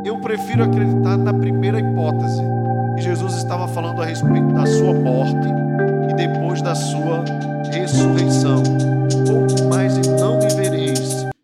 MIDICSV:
0, 0, Header, 1, 6, 480
1, 0, Start_track
1, 0, Tempo, 461538
1, 598, Time_signature, 4, 2, 24, 8
1, 11769, End_track
2, 0, Start_track
2, 0, Title_t, "Synth texture"
2, 0, Program_c, 0, 99
2, 0, Note_on_c, 0, 79, 73
2, 11769, Note_off_c, 0, 79, 0
2, 11769, End_track
3, 0, Start_track
3, 0, Title_t, "Marimba"
3, 0, Program_c, 1, 12
3, 4833, Note_on_c, 1, 69, 76
3, 4887, Note_off_c, 1, 69, 0
3, 4917, Note_on_c, 1, 69, 66
3, 5016, Note_off_c, 1, 69, 0
3, 6021, Note_on_c, 1, 67, 84
3, 6353, Note_off_c, 1, 67, 0
3, 11769, End_track
4, 0, Start_track
4, 0, Title_t, "Analog synth pad"
4, 0, Program_c, 2, 89
4, 0, Note_on_c, 2, 55, 68
4, 0, Note_on_c, 2, 62, 69
4, 0, Note_on_c, 2, 70, 83
4, 0, Note_on_c, 2, 81, 64
4, 596, Note_off_c, 2, 55, 0
4, 603, Note_on_c, 2, 58, 77
4, 695, Note_on_c, 2, 65, 67
4, 876, Note_on_c, 2, 74, 85
4, 1261, Note_off_c, 2, 70, 0
4, 1263, Note_on_c, 2, 72, 69
4, 1604, Note_off_c, 2, 62, 0
4, 1927, Note_off_c, 2, 81, 0
4, 4432, Note_on_c, 2, 62, 80
4, 4440, Note_off_c, 2, 58, 0
4, 4613, Note_on_c, 2, 69, 89
4, 5295, Note_on_c, 2, 77, 81
4, 5999, Note_off_c, 2, 65, 0
4, 5999, Note_off_c, 2, 72, 0
4, 8266, Note_on_c, 2, 60, 72
4, 8275, Note_off_c, 2, 62, 0
4, 8691, Note_on_c, 2, 67, 73
4, 8919, Note_off_c, 2, 77, 0
4, 9438, Note_on_c, 2, 75, 85
4, 9822, Note_off_c, 2, 69, 0
4, 11769, Note_off_c, 2, 60, 0
4, 11769, Note_off_c, 2, 67, 0
4, 11769, Note_off_c, 2, 74, 0
4, 11769, Note_off_c, 2, 75, 0
4, 11769, End_track
5, 0, Start_track
5, 0, Title_t, "Tine electric piano"
5, 0, Program_c, 3, 4
5, 0, Control_c, 3, 64, 127
5, 0, Note_on_c, 3, 55, 67
5, 0, Note_on_c, 3, 62, 62
5, 0, Note_on_c, 3, 65, 60
5, 0, Note_on_c, 3, 70, 75
5, 553, Note_off_c, 3, 55, 0
5, 556, Note_on_c, 3, 46, 71
5, 568, Note_off_c, 3, 62, 0
5, 581, Note_off_c, 3, 65, 0
5, 583, Note_on_c, 3, 58, 64
5, 595, Note_off_c, 3, 70, 0
5, 613, Note_on_c, 3, 62, 61
5, 614, Control_c, 3, 64, 0
5, 639, Note_on_c, 3, 67, 77
5, 820, Control_c, 3, 64, 127
5, 4394, Note_on_c, 3, 50, 68
5, 4396, Note_off_c, 3, 46, 0
5, 4410, Note_off_c, 3, 58, 0
5, 4421, Note_on_c, 3, 57, 62
5, 4424, Note_off_c, 3, 62, 0
5, 4438, Note_off_c, 3, 67, 0
5, 4449, Note_on_c, 3, 60, 64
5, 4450, Control_c, 3, 64, 0
5, 4477, Note_on_c, 3, 65, 76
5, 4608, Control_c, 3, 64, 127
5, 8235, Note_off_c, 3, 50, 0
5, 8236, Note_on_c, 3, 48, 71
5, 8249, Note_off_c, 3, 57, 0
5, 8253, Note_off_c, 3, 60, 0
5, 8265, Note_on_c, 3, 60, 66
5, 8277, Note_off_c, 3, 65, 0
5, 8291, Note_on_c, 3, 63, 69
5, 8292, Control_c, 3, 64, 0
5, 8323, Note_on_c, 3, 67, 80
5, 8481, Control_c, 3, 64, 127
5, 11769, Note_off_c, 3, 48, 0
5, 11769, Note_off_c, 3, 60, 0
5, 11769, Note_off_c, 3, 63, 0
5, 11769, Note_off_c, 3, 67, 0
5, 11769, End_track
6, 0, Start_track
6, 0, Title_t, "Drums"
6, 34, Note_on_c, 9, 82, 52
6, 138, Note_off_c, 9, 82, 0
6, 276, Note_on_c, 9, 82, 42
6, 361, Note_on_c, 9, 69, 55
6, 380, Note_off_c, 9, 82, 0
6, 465, Note_off_c, 9, 69, 0
6, 514, Note_on_c, 9, 82, 50
6, 618, Note_off_c, 9, 82, 0
6, 840, Note_on_c, 9, 69, 62
6, 944, Note_off_c, 9, 69, 0
6, 993, Note_on_c, 9, 82, 46
6, 1097, Note_off_c, 9, 82, 0
6, 1233, Note_on_c, 9, 82, 28
6, 1321, Note_on_c, 9, 69, 55
6, 1337, Note_off_c, 9, 82, 0
6, 1425, Note_off_c, 9, 69, 0
6, 1471, Note_on_c, 9, 82, 50
6, 1575, Note_off_c, 9, 82, 0
6, 1797, Note_on_c, 9, 69, 59
6, 1901, Note_off_c, 9, 69, 0
6, 1953, Note_on_c, 9, 82, 49
6, 2057, Note_off_c, 9, 82, 0
6, 2192, Note_on_c, 9, 82, 39
6, 2274, Note_on_c, 9, 69, 56
6, 2296, Note_off_c, 9, 82, 0
6, 2378, Note_off_c, 9, 69, 0
6, 2429, Note_on_c, 9, 82, 48
6, 2533, Note_off_c, 9, 82, 0
6, 2754, Note_on_c, 9, 69, 63
6, 2858, Note_off_c, 9, 69, 0
6, 2907, Note_on_c, 9, 82, 47
6, 3011, Note_off_c, 9, 82, 0
6, 3146, Note_on_c, 9, 82, 28
6, 3231, Note_on_c, 9, 69, 56
6, 3250, Note_off_c, 9, 82, 0
6, 3335, Note_off_c, 9, 69, 0
6, 3386, Note_on_c, 9, 82, 49
6, 3490, Note_off_c, 9, 82, 0
6, 3715, Note_on_c, 9, 69, 58
6, 3819, Note_off_c, 9, 69, 0
6, 3867, Note_on_c, 9, 82, 49
6, 3971, Note_off_c, 9, 82, 0
6, 4108, Note_on_c, 9, 82, 38
6, 4195, Note_on_c, 9, 69, 55
6, 4212, Note_off_c, 9, 82, 0
6, 4299, Note_off_c, 9, 69, 0
6, 4350, Note_on_c, 9, 82, 49
6, 4454, Note_off_c, 9, 82, 0
6, 4673, Note_on_c, 9, 69, 66
6, 4777, Note_off_c, 9, 69, 0
6, 4829, Note_on_c, 9, 82, 44
6, 4933, Note_off_c, 9, 82, 0
6, 5066, Note_on_c, 9, 82, 26
6, 5154, Note_on_c, 9, 69, 59
6, 5170, Note_off_c, 9, 82, 0
6, 5258, Note_off_c, 9, 69, 0
6, 5308, Note_on_c, 9, 82, 46
6, 5412, Note_off_c, 9, 82, 0
6, 5636, Note_on_c, 9, 69, 65
6, 5740, Note_off_c, 9, 69, 0
6, 5788, Note_on_c, 9, 82, 49
6, 5892, Note_off_c, 9, 82, 0
6, 6025, Note_on_c, 9, 82, 37
6, 6113, Note_on_c, 9, 69, 57
6, 6129, Note_off_c, 9, 82, 0
6, 6217, Note_off_c, 9, 69, 0
6, 6268, Note_on_c, 9, 82, 47
6, 6372, Note_off_c, 9, 82, 0
6, 6594, Note_on_c, 9, 69, 69
6, 6698, Note_off_c, 9, 69, 0
6, 6751, Note_on_c, 9, 82, 47
6, 6855, Note_off_c, 9, 82, 0
6, 6992, Note_on_c, 9, 82, 27
6, 7076, Note_on_c, 9, 69, 62
6, 7096, Note_off_c, 9, 82, 0
6, 7180, Note_off_c, 9, 69, 0
6, 7229, Note_on_c, 9, 82, 48
6, 7333, Note_off_c, 9, 82, 0
6, 7557, Note_on_c, 9, 69, 63
6, 7661, Note_off_c, 9, 69, 0
6, 7707, Note_on_c, 9, 82, 49
6, 7811, Note_off_c, 9, 82, 0
6, 7950, Note_on_c, 9, 82, 38
6, 8033, Note_on_c, 9, 69, 63
6, 8054, Note_off_c, 9, 82, 0
6, 8137, Note_off_c, 9, 69, 0
6, 8185, Note_on_c, 9, 82, 46
6, 8289, Note_off_c, 9, 82, 0
6, 8510, Note_on_c, 9, 69, 71
6, 8614, Note_off_c, 9, 69, 0
6, 8667, Note_on_c, 9, 82, 49
6, 8771, Note_off_c, 9, 82, 0
6, 8907, Note_on_c, 9, 82, 28
6, 8995, Note_on_c, 9, 69, 61
6, 9011, Note_off_c, 9, 82, 0
6, 9099, Note_off_c, 9, 69, 0
6, 9147, Note_on_c, 9, 82, 49
6, 9251, Note_off_c, 9, 82, 0
6, 9472, Note_on_c, 9, 69, 65
6, 9576, Note_off_c, 9, 69, 0
6, 9629, Note_on_c, 9, 82, 49
6, 9733, Note_off_c, 9, 82, 0
6, 9868, Note_on_c, 9, 82, 39
6, 9955, Note_on_c, 9, 69, 60
6, 9972, Note_off_c, 9, 82, 0
6, 10059, Note_off_c, 9, 69, 0
6, 10109, Note_on_c, 9, 82, 51
6, 10213, Note_off_c, 9, 82, 0
6, 10435, Note_on_c, 9, 69, 67
6, 10539, Note_off_c, 9, 69, 0
6, 10585, Note_on_c, 9, 82, 49
6, 10689, Note_off_c, 9, 82, 0
6, 10827, Note_on_c, 9, 82, 29
6, 10917, Note_on_c, 9, 69, 60
6, 10931, Note_off_c, 9, 82, 0
6, 11021, Note_off_c, 9, 69, 0
6, 11067, Note_on_c, 9, 82, 52
6, 11171, Note_off_c, 9, 82, 0
6, 11308, Note_on_c, 9, 82, 27
6, 11395, Note_on_c, 9, 69, 66
6, 11412, Note_off_c, 9, 82, 0
6, 11499, Note_off_c, 9, 69, 0
6, 11546, Note_on_c, 9, 82, 53
6, 11650, Note_off_c, 9, 82, 0
6, 11769, End_track
0, 0, End_of_file